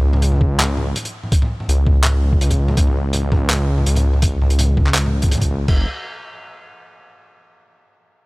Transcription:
Already playing: C#2
0.13 mid tom
0.22 closed hi-hat
0.32 mid tom
0.34 mid tom
0.36 mid tom
0.38 kick, mid tom
0.59 clap, closed hi-hat, mid tom
0.77 mid tom
0.95 closed hi-hat, mid tom
1.05 closed hi-hat
1.23 mid tom
1.32 kick, closed hi-hat
1.42 mid tom
1.60 mid tom
1.68 C#2, closed hi-hat
1.87 kick, mid tom
2.04 clap, closed hi-hat, mid tom
2.22 mid tom
2.33 kick
2.41 C#2, closed hi-hat
2.50 kick, closed hi-hat, mid tom
2.68 mid tom
2.77 C#2, kick, closed hi-hat
2.87 mid tom
3.13 closed hi-hat, mid tom
3.32 kick, mid tom
3.50 clap, closed hi-hat, mid tom
3.78 mid tom
3.86 C#2, closed hi-hat
3.96 closed hi-hat, mid tom
4.14 mid tom
4.22 kick, closed hi-hat
4.41 C#2, mid tom
4.50 closed hi-hat
4.59 closed hi-hat, mid tom
4.77 kick, mid tom
4.87 clap
4.94 clap, closed hi-hat
5.06 mid tom
5.22 kick, closed hi-hat, mid tom
5.25 mid tom
5.29 mid tom
5.31 closed hi-hat, mid tom
5.35 mid tom
5.38 mid tom
5.41 kick, closed hi-hat, mid tom
5.50 C#2
5.68 F#1, kick, crash

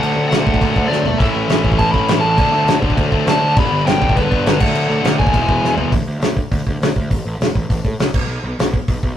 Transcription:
Already playing: D3 F#3 A3 D4
0.00 D2 F#5, crash
0.17 D2
0.29 D2 D3 F#5, crash
0.33 A3 D4, snare
0.46 D2, kick
0.54 kick
0.61 D2 D3 F#3 A3 D4, kick, crash
0.75 D2 D3 F#3 A3 D4, kick
0.88 D2 D5
0.92 snare
1.03 B1, floor tom
1.18 A1 A2 E3 A3 C#4 E4 E5, kick, crash
1.35 A1
1.48 A1, snare, crash
1.63 A1 A2 E3 A3, kick
1.72 kick
1.78 A1 A5, kick, crash
1.91 A1 A2 E3 A3 C#4 E4 B5, kick
2.08 A1 A2 E3 A3 C#4 E4, snare, crash
2.20 A1 A5
2.37 D2 D3 F#3 A3 D4, kick, crash
2.52 D2
2.65 D2, snare, crash
2.81 D2 D3 A3 D4, kick
2.90 kick
2.97 D2, kick, crash
3.12 D2 D3 F#3 A3 D4, kick
3.26 D2 D3 F#3 A3 D4, snare, crash
3.31 A5
3.41 D2
3.56 G1 G2 D3 G3 B3 D4 B5, kick, crash
3.72 G1
3.86 G1 G5, snare, crash
4.01 G1 G2 D3 G3, kick
4.09 kick
4.16 G1 B4, kick, crash
4.30 G1 G2 D3 G3 B3 D4, kick
4.46 G1 G2 D3 G3 B3 D4, snare, crash
4.60 D2 D3 F#3 A3 D4 F#5, kick, crash
4.75 D2, crash
4.89 D2
5.03 D2 D3, snare, crash
5.07 A3 D4
5.19 D2 G#5, kick
5.27 kick
5.31 E1 E2 B2 E3 G#3 B3 E4, kick, crash
5.36 E3
5.48 E1, kick
5.63 E1, snare
5.77 E1 B2 E3, floor tom
5.81 E2
5.91 D2, kick, open hi-hat
6.07 D2
6.20 D2, snare, open hi-hat
6.37 kick
6.51 D2, kick, open hi-hat
6.67 D2, kick
6.81 D2, snare, open hi-hat
6.96 D2, kick
7.10 A1, kick, open hi-hat
7.25 A1
7.38 E1, snare, open hi-hat
7.55 A1, kick
7.69 A1, kick, open hi-hat
7.85 A2, kick
8.00 C#2, snare, open hi-hat
8.14 B1, kick, crash
8.27 B1
8.44 B1
8.59 B1, snare, open hi-hat
8.74 kick
8.88 B1, kick, open hi-hat
9.03 B1, kick

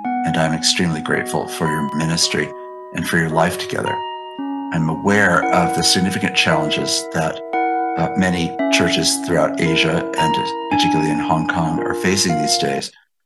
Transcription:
0.05 B3 F#5
1.11 F#4 D#5
1.65 B5
2.23 F#4 D#5
3.31 F#4 D#5
3.86 A#5
4.39 C#4
5.42 E4 A#4 F#5
6.50 E4 A#4 E5
7.53 E4 A#4 F#5
8.59 C#4 E5
9.66 E4 A#4
10.18 A#5
10.71 D4 G#5
11.78 F4 A#4
12.29 F5

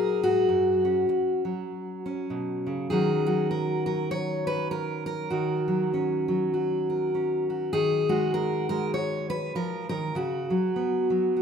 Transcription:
Already playing: A#2 F#3 D#4 G#4 A#4
0.23 G#2 F#4
0.49 F#2
0.85 C#4
1.09 muted steel-string acoustic guitar stroke
1.45 F#3
2.06 C#4
2.30 B2
2.66 C#3
2.90 D#3 F#3 C#4 F#4 G#4
3.26 F#3 F#4
3.51 A#4
3.86 F#3 A#4
4.11 C#5
4.47 B4
4.71 A#4
5.06 A#4
5.30 D#3 F#4
5.68 F#3
5.94 C#4
6.28 F#3
6.54 F#4
6.90 A#4
7.15 C#4
7.50 F#4
7.73 D#3 G#4
8.09 G#3 F#4
8.34 A#4
8.69 G#3 A#4
8.94 C#5
9.30 B4
9.55 F3 A#4
9.89 D#3 A#4
10.15 C#3 F#4
10.50 F#3
10.76 B3
11.10 F#3
11.37 F#4

